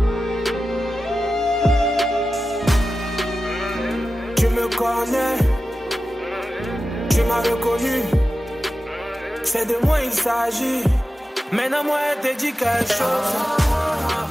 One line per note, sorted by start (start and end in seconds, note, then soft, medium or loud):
0.00 2.59 A#1 soft
0.00 0.87 G#4 soft
0.00 0.55 A#4 soft
0.54 1.40 A#3 soft
0.54 1.08 C5 soft
1.07 1.91 G#4 soft
1.07 2.62 F5 medium
1.61 2.42 D4 soft
2.11 2.62 G#4 soft
2.62 6.55 A#1 soft
2.62 3.79 D#5 medium
3.17 4.14 F#4 soft
3.75 4.80 A#3 soft
3.75 4.41 C5 soft
4.38 5.54 F#4 soft
4.38 6.56 A#4 soft
5.08 6.31 D#4 soft
5.87 6.59 F#4 soft
6.57 9.82 A#1 soft
6.57 9.80 A#4 soft
6.69 9.92 F2 soft
6.80 10.03 F3 soft
6.91 10.14 A#3 soft
7.02 10.24 D4 soft
7.12 10.35 F4 soft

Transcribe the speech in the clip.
Tu me connais, tu m'as reconnu. C'est de moi il s'agit. Maintenant moi elle te dit quelque chose.